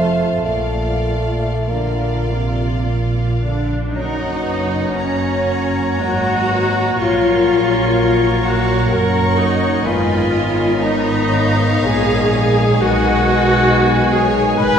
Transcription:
0.00 0.46 F1 soft
0.00 0.46 F2 soft
0.00 0.44 A3 soft
0.00 0.43 F4 soft
0.00 0.45 C5 soft
0.00 0.44 F5 soft
0.44 3.71 A#1 soft
0.44 1.53 A#2 soft
0.44 1.69 A3 soft
0.44 1.65 F4 soft
0.44 1.67 D5 soft
0.44 1.66 F5 soft
1.67 2.23 D3 soft
1.67 2.85 A#3 soft
1.67 3.38 F4 soft
1.67 3.71 D5 soft
1.67 3.71 F5 soft
2.27 2.84 C3 soft
2.84 3.42 A#2 soft
3.41 3.95 D3 soft
3.41 3.91 D4 soft
3.41 3.97 D5 soft
3.92 5.97 F#2 soft
3.92 9.81 F#3 soft
3.92 9.82 F#3 soft
3.92 9.81 A#3 soft
3.92 4.94 D#4 medium
3.92 4.41 A#4 soft
3.92 9.82 C#5 soft
3.92 4.91 C#5 soft
3.92 4.94 D#5 soft
3.92 4.91 F#5 soft
3.92 9.87 A#5 soft
3.96 5.98 F#1 soft
4.46 4.95 B4 soft
4.94 6.01 C#4 medium
4.94 6.01 C#5 soft
4.94 6.03 C#5 soft
4.94 6.01 F#5 soft
4.94 5.47 A#5 soft
5.48 6.97 A#5 soft
6.00 7.00 G#1 soft
6.00 7.00 G#2 soft
6.00 6.99 F#4 medium
6.00 6.51 A#4 soft
6.00 7.00 D#5 soft
6.00 6.99 F#5 medium
6.51 6.99 B4 soft
6.98 8.88 A#1 soft
6.98 8.88 A#2 soft
6.98 8.40 F4 medium
6.98 7.92 C#5 soft
6.98 8.46 F5 medium
6.98 8.88 C#6 soft
7.44 7.94 G#4 soft
7.93 9.86 A#4 soft
7.93 8.42 C#5 soft
8.42 8.91 F#4 medium
8.42 8.91 F5 soft
8.42 8.95 F#5 medium
8.90 9.87 F#1 soft
8.90 9.87 F#2 soft
8.90 9.39 A#4 medium
8.90 9.87 F#5 soft
8.90 9.39 A#5 medium
8.90 9.85 C#6 soft
9.39 9.87 D#4 medium
9.39 9.89 D#5 soft
9.84 11.82 G#1 soft
9.84 11.83 G#2 medium
9.84 14.79 D#3 soft
9.84 14.79 G#3 medium
9.84 12.66 B3 medium
9.84 10.81 F4 medium
9.84 10.33 B4 soft
9.84 14.79 D#5 medium
9.84 10.79 D#5 soft
9.84 10.54 F5 medium
9.84 10.80 G#5 soft
9.84 12.55 B5 soft
10.34 12.82 C#5 soft
10.80 11.86 D#4 medium
10.80 11.31 D#5 medium
10.80 11.87 D#5 medium
10.80 11.86 A#5 soft
11.32 12.82 F5 medium
11.85 12.82 A#1 soft
11.85 12.82 A#2 soft
11.85 12.80 G#4 medium
11.85 12.83 G#5 medium
11.85 13.70 G#5 soft
12.81 14.55 B1 medium
12.81 14.55 B2 medium
12.81 14.79 D#4 medium
12.81 14.14 F#4 medium
12.81 13.71 B4 medium
12.81 13.27 D#5 medium
12.81 14.14 F#5 medium
12.81 14.79 G#5 medium
13.29 13.71 D#5 medium
13.71 14.57 G#4 medium
13.71 14.15 B4 medium
13.71 14.79 G#5 medium
14.12 14.57 G#4 medium
14.12 14.58 C#5 medium
14.12 14.59 G#5 medium
14.57 14.79 G#1 medium
14.57 14.79 G#2 medium
14.57 14.79 G#4 medium
14.57 14.79 B4 medium
14.57 14.79 D#5 medium
14.57 14.79 B5 medium

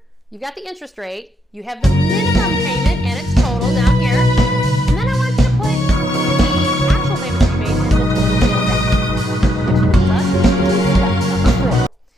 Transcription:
1.83 2.03 F#1 loud
1.83 2.06 C#3 medium
1.83 2.06 F#3 medium
1.83 2.06 A#3 medium
1.83 2.07 F4 medium
1.83 3.33 A#4 medium
1.83 3.32 A#5 loud
1.83 kick loud
1.83 closed hi-hat medium
2.09 2.98 C#3 medium
2.09 2.98 F#3 medium
2.09 2.98 A#3 medium
2.09 2.98 D#4 medium
2.09 open hi-hat medium
2.25 2.32 F#2 medium
2.35 kick loud
2.35 snare loud
2.35 closed hi-hat medium
2.50 2.58 D#2 medium
2.60 open hi-hat medium
2.75 2.83 C#2 medium
2.86 muted fingered electric bass stroke soft
2.86 kick loud
2.86 closed hi-hat medium
3.00 3.08 F#2 medium
3.11 open hi-hat medium
3.26 3.34 F#1 medium
3.37 3.55 A#1 medium
3.37 kick loud
3.37 snare loud
3.37 closed hi-hat medium
3.61 3.81 B1 medium
3.61 4.06 A#2 medium
3.61 4.06 B2 medium
3.61 4.06 F#3 medium
3.61 3.69 D4 medium
3.61 5.35 B4 medium
3.61 5.35 B5 medium
3.61 open hi-hat medium
3.69 4.09 D#4 medium
3.87 4.06 B1 loud
3.87 kick loud
3.87 closed hi-hat medium
4.11 4.31 B1 loud
4.11 5.01 A#2 medium
4.11 5.00 B2 medium
4.11 5.00 F#3 medium
4.11 5.01 D#4 medium
4.11 open hi-hat medium
4.37 kick loud
4.37 snare medium
4.37 closed hi-hat medium
4.63 4.82 C#2 medium
4.63 open hi-hat medium
4.88 kick medium
4.88 closed hi-hat medium
5.02 5.10 B1 medium
5.13 5.32 B2 medium
5.13 open hi-hat medium
5.38 5.58 B1 medium
5.38 kick loud
5.38 snare medium
5.38 closed hi-hat medium
5.63 6.01 C#2 medium
5.63 6.08 C#3 medium
5.63 6.08 F3 medium
5.63 6.08 B3 medium
5.63 6.08 D#4 loud
5.63 7.62 C#5 medium
5.63 7.62 C#6 medium
5.63 open hi-hat medium
5.89 7.89 B3 medium
5.89 9.90 D#4 medium
5.89 7.90 F4 medium
5.89 7.90 C#5 medium
5.89 kick loud
5.89 closed hi-hat medium
6.13 7.02 C#3 medium
6.13 7.02 F3 medium
6.13 7.03 B3 medium
6.13 7.03 D#4 medium
6.13 open hi-hat medium
6.28 6.37 C#3 loud
6.39 kick loud
6.39 snare loud
6.39 closed hi-hat medium
6.53 6.62 F2 medium
6.64 open hi-hat medium
6.79 6.87 C#2 medium
6.90 muted fingered electric bass stroke soft
6.90 kick loud
6.90 closed hi-hat medium
7.04 7.13 C#3 medium
7.16 open hi-hat medium
7.29 7.38 F2 medium
7.40 7.59 F1 medium
7.40 kick loud
7.40 snare medium
7.40 closed hi-hat medium
7.65 7.85 G1 medium
7.65 7.88 C#3 medium
7.65 7.88 F3 medium
7.65 7.88 B3 medium
7.65 7.88 D#4 medium
7.65 open hi-hat medium
7.91 8.10 G#1 loud
7.91 8.13 B2 medium
7.91 8.14 F#3 medium
7.91 8.14 G#3 medium
7.91 9.92 G#3 medium
7.91 8.14 D#4 medium
7.91 9.92 F#4 medium
7.91 9.92 B4 medium
7.91 9.65 D#5 medium
7.91 9.65 D#6 medium
7.91 kick loud
7.91 closed hi-hat medium
8.15 8.36 G#1 loud
8.15 8.23 A#2 medium
8.15 9.05 F#3 medium
8.15 9.05 G#3 medium
8.15 9.06 D#4 medium
8.15 open hi-hat medium
8.23 9.08 B2 medium
8.41 kick loud
8.41 snare loud
8.41 closed hi-hat medium
8.66 8.86 G#1 loud
8.66 open hi-hat medium
8.92 kick loud
8.92 closed hi-hat medium
9.07 9.15 G#1 medium
9.17 9.36 G#2 medium
9.17 open hi-hat medium
9.43 kick loud
9.43 snare medium
9.57 9.65 D#1 medium
9.67 9.83 E1 medium
9.67 9.90 B2 medium
9.67 9.90 F#3 medium
9.67 9.91 G#3 medium
9.67 9.91 D#4 medium
9.67 mid tom medium
9.83 9.91 F1 medium
9.83 floor tom medium
9.93 10.13 F#1 medium
9.93 10.27 C#3 medium
9.93 11.69 C#3 medium
9.93 11.69 F#3 medium
9.93 10.27 F#3 medium
9.93 10.27 A#3 medium
9.93 11.67 C#4 medium
9.93 11.87 C#4 medium
9.93 11.69 F4 medium
9.93 10.28 F4 medium
9.93 11.67 A#4 medium
9.93 11.67 F5 medium
9.93 kick loud
9.93 crash medium
10.19 open hi-hat medium
10.33 10.41 F#2 medium
10.33 10.54 C#3 medium
10.33 10.55 F#3 medium
10.33 10.55 A#3 medium
10.33 10.55 F4 medium
10.44 kick loud
10.44 snare loud
10.44 closed hi-hat medium
10.58 10.67 D#2 medium
10.58 11.44 C#3 medium
10.58 11.44 F#3 medium
10.58 11.44 A#3 medium
10.58 11.45 F4 medium
10.69 open hi-hat medium
10.84 10.92 C#2 medium
10.95 kick loud
10.95 closed hi-hat medium
11.09 11.17 F#2 medium
11.21 open hi-hat medium
11.35 11.43 F#1 medium
11.46 11.64 A#1 medium
11.46 kick loud
11.46 snare medium
11.46 closed hi-hat medium
11.70 11.87 B1 medium
11.70 11.87 A#2 medium
11.70 11.87 B2 medium
11.70 11.87 D#3 medium
11.70 11.87 F#3 medium
11.70 11.87 D#4 medium
11.70 11.87 F#4 medium
11.70 11.87 B4 medium
11.70 11.87 F#5 medium
11.70 open hi-hat medium

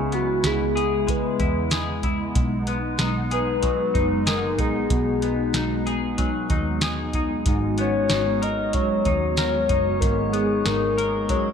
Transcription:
0.00 0.41 C#2 medium
0.00 2.32 C#3 medium
0.00 2.36 C#3 medium
0.00 1.07 G#3 medium
0.00 11.53 G#3 medium
0.00 0.12 B3 medium
0.00 11.53 B3 medium
0.00 0.43 E4 medium
0.00 2.32 E4 medium
0.00 0.16 G#4 medium
0.00 0.75 G#4 soft
0.12 2.67 B3 medium
0.12 0.48 F#4 medium
0.12 closed hi-hat soft
0.44 1.20 C#2 medium
0.44 1.38 E4 soft
0.44 1.11 G#4 medium
0.44 snare medium
0.44 closed hi-hat medium
0.76 1.71 G#4 medium
0.76 closed hi-hat soft
1.07 3.63 G#3 medium
1.07 2.05 B4 medium
1.07 kick medium
1.07 closed hi-hat medium
1.40 2.32 E2 medium
1.40 2.02 E4 medium
1.40 kick medium
1.40 closed hi-hat soft
1.71 3.31 G#4 medium
1.71 snare loud
1.71 closed hi-hat medium
2.03 2.42 E4 soft
2.03 kick medium
2.03 closed hi-hat soft
2.35 2.96 B1 medium
2.35 7.42 D#4 medium
2.35 kick loud
2.35 closed hi-hat medium
2.67 5.22 B3 medium
2.67 closed hi-hat soft
2.99 3.91 B1 medium
2.99 3.94 D#4 medium
2.99 snare loud
2.99 closed hi-hat medium
3.31 4.26 G#4 medium
3.31 4.24 B4 loud
3.31 closed hi-hat soft
3.63 6.18 F#3 medium
3.63 kick medium
3.63 closed hi-hat medium
3.94 4.58 F#1 medium
3.94 4.58 D#4 medium
3.94 kick medium
3.94 closed hi-hat soft
4.27 5.86 G#4 soft
4.27 4.62 A#4 medium
4.27 snare medium
4.27 closed hi-hat medium
4.58 4.89 A#1 medium
4.58 5.54 D#4 medium
4.58 5.87 G#4 medium
4.58 kick medium
4.58 closed hi-hat soft
4.90 5.52 B1 medium
4.90 7.46 B2 medium
4.90 kick loud
4.90 closed hi-hat medium
5.22 7.78 B3 soft
5.22 closed hi-hat medium
5.54 6.31 B1 medium
5.54 6.50 D#4 soft
5.54 snare medium
5.54 closed hi-hat medium
5.86 6.82 G#4 medium
5.86 closed hi-hat soft
6.18 8.73 F#3 medium
6.18 kick medium
6.18 closed hi-hat medium
6.50 7.48 D#2 medium
6.50 7.15 D#4 medium
6.50 kick medium
6.50 closed hi-hat soft
6.81 8.42 G#4 soft
6.81 snare loud
6.81 closed hi-hat medium
7.13 8.10 D#4 medium
7.13 kick medium
7.13 closed hi-hat soft
7.46 8.07 G#1 medium
7.46 10.00 G#2 medium
7.46 10.00 F#4 medium
7.46 kick loud
7.46 closed hi-hat medium
7.78 10.33 B3 medium
7.78 9.41 A#4 medium
7.78 8.45 C#5 loud
7.78 closed hi-hat soft
8.10 9.02 G#1 loud
8.10 9.05 D#4 soft
8.10 snare medium
8.10 closed hi-hat medium
8.42 9.37 A#4 medium
8.42 8.76 D#5 medium
8.42 closed hi-hat soft
8.73 11.29 F#3 medium
8.73 10.02 C#5 loud
8.73 kick medium
8.73 closed hi-hat medium
9.05 9.66 D#2 medium
9.05 9.68 D#4 medium
9.05 10.69 C#5 medium
9.05 kick medium
9.05 closed hi-hat soft
9.37 10.96 A#4 medium
9.37 snare medium
9.37 closed hi-hat medium
9.69 10.00 F#1 medium
9.69 10.65 D#4 medium
9.69 kick medium
9.69 closed hi-hat soft
10.00 10.63 G#1 medium
10.00 11.53 G#2 medium
10.00 11.53 G#4 medium
10.00 10.35 A#4 medium
10.00 kick loud
10.00 closed hi-hat medium
10.33 11.53 B3 medium
10.33 10.67 G#4 medium
10.33 closed hi-hat soft
10.66 11.42 G#1 medium
10.66 11.53 D#4 medium
10.66 11.31 A#4 medium
10.66 11.53 D#5 loud
10.66 snare medium
10.66 closed hi-hat medium
10.98 11.53 A#4 medium
10.98 closed hi-hat medium
11.29 11.53 F#3 medium
11.29 11.53 C#5 medium
11.29 kick medium
11.29 closed hi-hat medium

